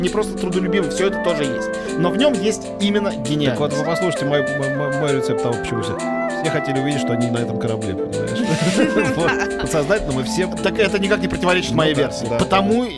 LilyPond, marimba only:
\new Staff \with { instrumentName = "Marimba" } { \time 12/8 \key c \major \tempo 4. = 131 << { f'8 a'8 a'4. a'4 a''8 d''4 b''4~ | b''8 d''8 d''4. d''4 a''8 d''4 b'4~ | b'8 d''8 d''4. d''4 c'''8 f''4 d''4~ | d''8 f'8 f'4. f'4 e''8 a'4 f'4~ |
f'8 a'4. r8 a'4 a''8 d''4 b''4~ | b''8 d''8 d''4. d''4 a''8 d''4 b'4~ | b'8 d''4. r8 c''4 d''8 a''4 f''4 | } \\ { g4 r8 d'4 r8 a4 r8 e'4 r8 | c'4 r8 g'4 r8 a4 r8 e'4 r8 | c'4 r8 g'4 r8 e''4 r8 g'4 r8 | e4 r8 b4 r8 g'4 r8 b4 r8 |
g4 r8 d'4 r8 a4 r8 e'4 r8 | c'4 r8 g'4 r8 a4 r8 e'4 r8 | c'4 r8 g'4 r8 e''4 r8 g'4 r8 | } >> }